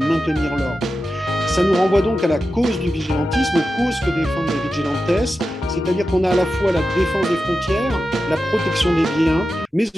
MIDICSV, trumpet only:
0, 0, Header, 1, 2, 480
1, 0, Start_track
1, 0, Key_signature, -4, "major"
1, 0, Tempo, 456969
1, 1340, Time_signature, 4, 2, 24, 8
1, 10140, End_track
2, 0, Start_track
2, 0, Title_t, "Trumpet"
2, 0, Program_c, 0, 56
2, 0, Note_on_c, 0, 75, 84
2, 281, Note_off_c, 0, 75, 0
2, 303, Note_on_c, 0, 79, 53
2, 380, Note_on_c, 0, 77, 78
2, 396, Note_off_c, 0, 79, 0
2, 815, Note_off_c, 0, 77, 0
2, 1096, Note_on_c, 0, 75, 106
2, 2498, Note_off_c, 0, 75, 0
2, 3500, Note_on_c, 0, 79, 111
2, 4181, Note_off_c, 0, 79, 0
2, 4228, Note_on_c, 0, 77, 88
2, 4469, Note_on_c, 0, 73, 88
2, 4485, Note_off_c, 0, 77, 0
2, 4963, Note_on_c, 0, 75, 82
2, 4979, Note_off_c, 0, 73, 0
2, 5435, Note_off_c, 0, 75, 0
2, 6626, Note_on_c, 0, 70, 85
2, 7121, Note_on_c, 0, 72, 102
2, 7136, Note_off_c, 0, 70, 0
2, 7604, Note_on_c, 0, 75, 89
2, 7620, Note_off_c, 0, 72, 0
2, 8068, Note_off_c, 0, 75, 0
2, 8074, Note_on_c, 0, 73, 82
2, 8307, Note_on_c, 0, 70, 89
2, 8323, Note_off_c, 0, 73, 0
2, 8793, Note_on_c, 0, 72, 92
2, 8809, Note_off_c, 0, 70, 0
2, 9267, Note_off_c, 0, 72, 0
2, 9276, Note_on_c, 0, 68, 85
2, 9514, Note_on_c, 0, 70, 74
2, 9530, Note_off_c, 0, 68, 0
2, 10005, Note_on_c, 0, 75, 81
2, 10021, Note_off_c, 0, 70, 0
2, 10140, Note_off_c, 0, 75, 0
2, 10140, End_track
0, 0, End_of_file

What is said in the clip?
maintenir l'ordre. Ça nous renvoie donc à la cause du vigilantisme, aux causes que défendent les vigilantes, c'est-à-dire qu'on a à la fois la défense des frontières, la protection des biens, mais